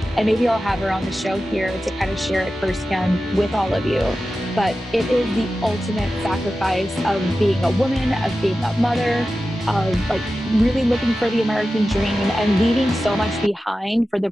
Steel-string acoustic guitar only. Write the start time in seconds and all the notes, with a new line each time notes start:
0.02 E2 B2 E3 G3 B3 E4
0.34 E3 G3 B3 E4
0.68 E3 G3 B3 E4
1.02 E3 G3 B3 E4
1.35 E3 G3 B3 E4
1.68 E3 G3 B3 E4
2.01 D3 A3 D4 F#4
2.33 A3 D4 F#4
2.68 D3 A3 D4 F#4
3.00 A3 D4 F#4
3.34 D3 A3 D4 F#4
3.67 A3 D4 F#4
4.01 B2 F#3 B3 D#4 F#4
4.34 B3 D#4 F#4
4.66 F#3 B3 D#4 F#4
5.00 B2 F#3 B3 D#4 F#4
5.33 F#3 B3 D#4 F#4
5.99 E2 B2 E3 G3 B3 E4
6.32 E3 G3 B3 E4
6.65 E3 G3 B3 E4
6.97 E2 B2 E3 G3 B3 E4
7.30 E3 G3 B3 E4